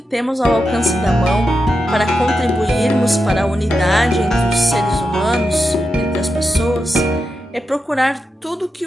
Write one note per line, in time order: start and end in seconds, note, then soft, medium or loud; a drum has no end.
0.45 1.02 D#2 medium
0.45 0.64 F#2 medium
0.45 0.79 D#3 medium
0.45 0.79 D#4 medium
0.45 0.65 C#5 loud
0.45 high bongo medium
0.65 1.04 A#2 medium
0.65 1.08 F#5 medium
0.65 high bongo soft
0.86 1.03 F#3 medium
0.86 1.03 F#4 medium
0.86 high bongo medium
0.86 claves medium
1.06 1.63 A#1 medium
1.06 1.25 G#2 medium
1.06 1.40 A#3 medium
1.06 1.40 A#4 medium
1.06 1.27 F5 loud
1.06 high bongo soft
1.26 1.46 C#3 medium
1.26 1.48 G#5 medium
1.26 high bongo medium
1.26 claves medium
1.47 1.66 C#3 medium
1.47 1.80 D#3 medium
1.47 1.81 D#4 medium
1.47 1.68 A#5 medium
1.47 high bongo soft
1.67 2.63 E2 medium
1.67 1.86 A#2 medium
1.67 1.86 F#5 medium
1.67 high bongo soft
1.67 low bongo medium
1.87 2.06 B2 medium
1.87 2.21 G#3 medium
1.87 2.21 G#4 medium
1.87 2.07 G#5 medium
2.07 2.26 B2 medium
2.07 2.29 G#5 loud
2.07 high bongo medium
2.07 claves medium
2.27 2.66 A#2 medium
2.27 2.62 E4 medium
2.27 2.62 E5 medium
2.27 2.70 F#5 loud
2.27 high bongo soft
2.49 high bongo medium
2.68 3.46 G#2 medium
2.68 3.26 G#2 medium
2.68 3.02 B3 medium
2.68 3.03 B4 medium
2.68 3.47 E5 loud
2.68 high bongo soft
2.68 claves medium
2.90 high bongo medium
3.10 3.27 E4 medium
3.10 3.27 E5 medium
3.10 high bongo soft
3.29 4.25 D#2 medium
3.29 3.63 B3 medium
3.29 3.63 B4 medium
3.29 high bongo soft
3.29 low bongo medium
3.29 claves medium
3.69 3.89 F#2 medium
3.69 4.04 D#3 medium
3.69 4.04 D#4 medium
3.69 3.92 C#5 medium
3.69 high bongo medium
3.91 4.29 A#2 medium
3.91 4.29 F#5 loud
3.91 high bongo soft
4.11 4.28 F#3 medium
4.11 4.28 F#4 medium
4.11 high bongo medium
4.11 claves medium
4.30 4.88 A#1 medium
4.30 4.69 A#2 medium
4.30 4.65 A#3 medium
4.30 4.65 A#4 medium
4.30 4.74 F5 medium
4.30 high bongo soft
4.52 high bongo medium
4.52 claves medium
4.71 5.09 C#3 medium
4.71 5.05 D#3 medium
4.71 5.06 D#4 medium
4.71 5.10 G#5 medium
4.71 high bongo soft
4.92 5.88 D#2 medium
4.92 high bongo soft
4.92 low bongo medium
5.13 5.22 C#3 medium
5.13 5.46 F#3 medium
5.13 5.46 F#4 medium
5.13 5.22 A#5 medium
5.33 6.71 F#2 medium
5.33 6.71 D#5 medium
5.33 high bongo medium
5.33 claves medium
5.53 5.86 D#4 medium
5.53 5.87 D#5 medium
5.53 high bongo soft
5.74 high bongo medium
5.94 6.51 D#2 medium
5.94 6.27 A#3 medium
5.94 6.27 A#4 medium
5.94 high bongo soft
5.94 claves medium
6.15 high bongo medium
6.35 6.52 D#4 medium
6.35 6.52 D#5 medium
6.35 high bongo soft
6.55 6.91 D#2 medium
6.55 6.89 A#3 medium
6.55 6.89 A#4 medium
6.55 high bongo soft
6.55 low bongo medium
6.55 claves medium
6.76 high bongo medium
6.95 7.14 D#2 medium
6.95 7.15 F#2 medium
6.95 7.14 D#3 medium
6.95 7.14 A#3 medium
6.95 7.14 C#4 medium
6.95 7.14 D#4 medium
6.95 7.14 F#4 medium
6.95 7.15 A#4 loud
6.95 7.15 D#5 medium
6.95 low bongo medium
6.95 claves loud